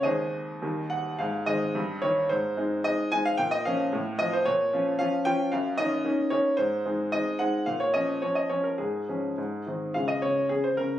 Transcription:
<<
  \new Staff \with { instrumentName = "Grand piano" } { \time 2/4 \key aes \major \tempo 4 = 110 << { <aes' c'' ees''>4. ges''8 | f''8 ees''4 des''8 | c''4 ees''8 aes''16 f''16 | g''16 ees''16 f''4 ees''16 c''16 |
des''4 f''8 g''8 | \key des \major f''8 ees''4 des''8 | c''4 ees''8 ges''8 | f''16 des''16 ees''8 des''16 ees''16 des''16 bes'16 |
aes'4. r8 | f''16 ees''16 des''8 aes'16 c''16 bes'8 | } \\ { r2 | r2 | r2 | r2 |
r2 | r2 | r2 | r2 |
r2 | <aes f'>2 | } >> }
  \new Staff \with { instrumentName = "Grand piano" } { \time 2/4 \key aes \major <ees, ees aes c'>4 <ees, ees g bes>4 | aes,8 <ees aes c'>8 g,8 <ees bes ees'>8 | aes,8 <aes c' ees'>8 <aes c' ees'>8 <aes c' ees'>8 | bes,8 <f bes des'>8 a,8 <f c' f'>8 |
bes,8 <f des' f'>8 <f des' f'>8 <f des' f'>8 | \key des \major ges,8 <bes des' ees'>8 <bes des' ees'>8 <bes des' ees'>8 | aes,8 <aes c' ees'>8 <aes c' ees'>8 <aes c' ees'>8 | bes,8 <f des'>8 <f des'>8 <f des'>8 |
aes,8 <f des'>8 aes,8 <ees c' ees'>8 | des8 des8 des8 des8 | }
>>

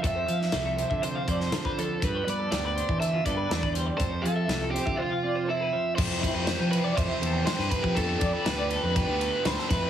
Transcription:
<<
  \new Staff \with { instrumentName = "Overdriven electric guitar" } { \time 4/4 \key f \lydian \tempo 4 = 121 e''2 c''8 c''4 a'8 | b'8 d''8 d''16 d''8. e''8 d''4 r8 | c''8 a'4 g'8 f'4 e''4 | c''4. b'8 c''4 c''8 b'8 |
a'4 b'4 b'4 c''8 b'8 | }
  \new Staff \with { instrumentName = "Clean electric guitar" } { \time 4/4 \key f \lydian a'16 c''16 f''16 e''8 a'16 c''16 e''16 c''16 f''16 d''16 c''16 a'16 b'16 c''8 | a'16 c''16 b'16 a'8 b'16 c''8 a'16 f'16 a'16 b'16 a'16 b'16 c''16 d''16 | a'16 c''16 f''16 e''8 a'16 c''16 e''16 c''16 f''16 d''16 c''16 a'16 b'16 c''8 | a'8 e'16 b'16 c''16 b'16 c''16 d''16 e''8 a'16 a'16 c''16 b'16 a'16 g'16 |
a'8 d''16 b'16 a'16 d''16 a'16 b'16 g'8 a'16 f'16 b'16 a'16 b'16 c''16 | }
  \new Staff \with { instrumentName = "Overdriven electric guitar" } { \time 4/4 \key f \lydian r1 | r1 | r1 | <c e g c' g'>8 <g c' g'>8 <e g c' g'>8 <g c' g'>4. <c e g c' g'>8 <g c' g'>8 |
<f b d' g'>8 <b d' g'>8 <f b d' g'>8 <b d' g'>4. <f b d' g'>8 <a, e a c' e'>8 | }
  \new Staff \with { instrumentName = "Clean electric guitar" } { \clef bass \time 4/4 \key f \lydian << { c'4 a'4 c'8 a'4 r8 | r8 b4 d'4 b8 d'4 | r8 c'4 c'4 c'8 c'4 | r1 |
r1 | } \\ { <f, f>8 f4 c4. f8 f,8 | g,4 g4 d4. g8 | f,4 f4 c4. f8 | r1 |
r1 | } >> }
  \new Staff \with { instrumentName = "Fingered electric bass" } { \clef bass \time 4/4 \key f \lydian f,8 f8 c,8. d8. f,8 d4 | g,8 g8 d,8. e8. g,8 e,4 | f,8 f8 c,8. d16 r2 | f,8. f,8 f8 r16 f,16 r16 e,8 r16 g,16 r16 f16 |
f,8 f,16 r16 d,8. f,8 d,8 r16 d,16 r16 f,8 | }
  \new DrumStaff \with { instrumentName = "Drums" } \drummode { \time 4/4 <hh bd>8 hh16 sn16 <hh sn>8 hh16 bd16 hh8 <hh bd>16 sn16 <hh sn>16 bd16 hh8 | <hh bd>8 hh8 <hh sn>8 hh16 bd16 hh8 <hh bd>8 <hh sn>16 bd16 hh8 | <hh bd>8 hh8 <hh sn>8 <hh sn>16 bd16 r4 r4 | <cymc bd>8 <bd cymr>8 <cymr sn>8 cymr8 <bd cymr>8 cymr8 <cymr sn>16 sn16 <bd cymr>16 bd16 |
<bd cymr>8 <bd cymr>8 <cymr sn>8 cymr8 <bd cymr>8 cymr8 <cymr sn>16 sn16 <bd cymr sn>8 | }
>>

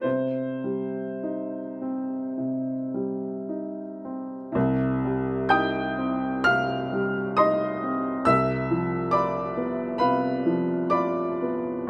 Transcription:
<<
  \new Staff \with { instrumentName = "Grand piano" } { \time 4/4 \key c \minor \tempo 4 = 63 c''2. r4 | r4 <g'' ees''' g'''>4 <f'' f'''>4 <ees'' c''' ees'''>4 | <e'' e'''>4 <d'' b'' d'''>4 <b' f'' b''>4 <d'' b'' d'''>4 | }
  \new Staff \with { instrumentName = "Grand piano" } { \clef bass \time 4/4 \key c \minor c8 g8 ees'8 c'8 c8 g8 ees'8 c'8 | <c, c>8 g8 ees'8 c'8 c8 g8 ees'8 c'8 | <c, c>8 f8 f'8 b8 c8 f8 f'8 b8 | }
>>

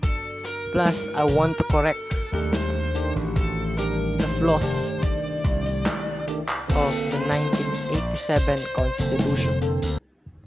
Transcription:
<<
  \new Staff \with { instrumentName = "Lead electric guitar" } { \time 4/4 \key bes \major \tempo 4 = 72 a'8 bes'4. a'4 c''8. r16 | a'8 bes'8 c''4 d''4. r8 | a'8 c''4 d''8 c''4. r8 | }
  \new Staff \with { instrumentName = "Tine electric piano" } { \time 4/4 \key bes \major r2 r8. <ees a d' g'>8. <ees a d' g'>8~ | <ees a d' g'>8 <ees g d' g'>4 <ees a d' g'>2 <ees a d' g'>16 r16 | <d bes c' a'>4. r4 r16 <d bes c' a'>8. <d bes c' a'>8 | }
  \new Staff \with { instrumentName = "Slap bass" } { \clef bass \time 4/4 \key bes \major r4. f,,16 r4 ees,4 a,,16~ | a,,4. f,,16 r8. c,8 r4 | r4. bes,,16 r4 f,,4 d,16 | }
  \new DrumStaff \with { instrumentName = "Drums" } \drummode { \time 4/4 <hh bd>8 hh8 <hh sn>8 hh8 <hh bd>8 <hh bd>8 <hh sn>8 hh8 | <hh bd>8 hh8 <hh sn>8 hh8 <hh bd>8 <hh bd>16 hh16 <hc hh sn>8 hh16 hc16 | <cymc hh bd tamb>16 <hh tamb>16 hh16 <hh tamb>16 <hh sn tamb>16 <hh tamb>16 hh16 <hh tamb>16 <hh bd tamb>16 <hh tamb>16 bd16 <hh tamb>16 <hh sn tamb>16 <hh tamb>16 hh16 <hh tamb>16 | }
>>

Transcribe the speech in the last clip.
Plus, I want to correct the flaws of the 1987 Constitution,